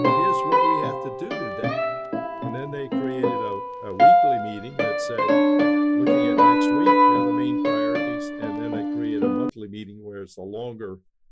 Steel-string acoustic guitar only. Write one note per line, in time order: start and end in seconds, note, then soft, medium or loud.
0.05 0.78 C3 medium
0.05 3.23 G4 medium
0.83 1.56 C3 medium
1.63 2.36 C3 medium
2.13 3.18 E4 medium
2.42 3.15 C3 medium
2.92 3.18 C4 medium
3.23 3.95 G2 medium
3.23 6.35 B4 medium
4.01 4.74 G2 medium
4.79 5.52 G2 medium
5.29 6.37 D4 soft
5.59 6.32 G2 medium
6.07 6.34 B3 medium
6.36 7.10 G2 medium
6.36 8.41 D4 medium
7.15 7.89 G2 medium
7.95 8.69 G2 medium
8.42 9.49 D4 medium
8.72 9.47 G2 medium
9.22 9.49 B3 medium